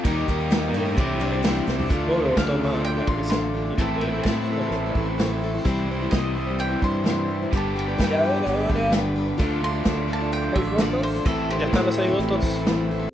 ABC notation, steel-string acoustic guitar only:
X:1
M:4/4
L:1/16
Q:1/4=128
K:Ddor
V:1 name="Steel-string acoustic guitar"
[_E,G,_EG_B]2 [G,EGB]2 [E,G,EGB]2 [G,EGB] [EGB] [C,=E,G,D=Ec]2 [G,DEc] [G,DEc] [C,E,G,DEc]2 [G,DEc] [G,DEc] | [D,A,DFA]2 [A,DFA] [DFA] [D,A,DFA]2 [A,DFA] [DFA]2 [DFA] [A,DFA]2 [D,A,DFA]2 [A,DFA] [DFA] | [A,,E,A,CEA]2 [A,CEA] [A,CEA] [A,,E,A,CEA]2 [A,CEA] [A,CEA]2 [A,CEA] [A,CEA]2 [A,,E,A,CEA]2 [A,CEA] [A,CEA] | [C,E,G,CEc]2 [G,CEc] [G,CEc] [C,E,G,CEc]2 [G,CEc] [G,CEc]2 [G,CEc] [G,CEc]2 [C,E,G,CEc]2 [G,CEc] [G,CEc] |
[G,DGB]2 [G,DGB] [DGB] [G,DGB]2 [G,DGB] [DGB]2 [DGB] [G,DGB]2 [G,DGB]2 [G,DGB] [DGB] | [D,A,DFA]2 [A,DFA] [DFA] [D,A,DFA]2 [A,DFA] [DFA]2 [DFA] [A,DFA]2 [D,A,DFA]2 [A,DFA] [DFA] | [A,,E,A,CEA]2 [A,CEA] [A,CEA] [A,,E,A,CEA]2 [A,CEA] [A,CEA]2 [A,CEA] [A,CEA]2 [A,,E,A,CEA]2 [A,CEA] [A,CEA] |]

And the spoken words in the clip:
Eh, supongo que votó más. Bueno, qué sé. yo. Y listo, y enviamos. No creo que cambien mucho las cosas. Y a ver ahora. Seis votos. Ya están los seis votos.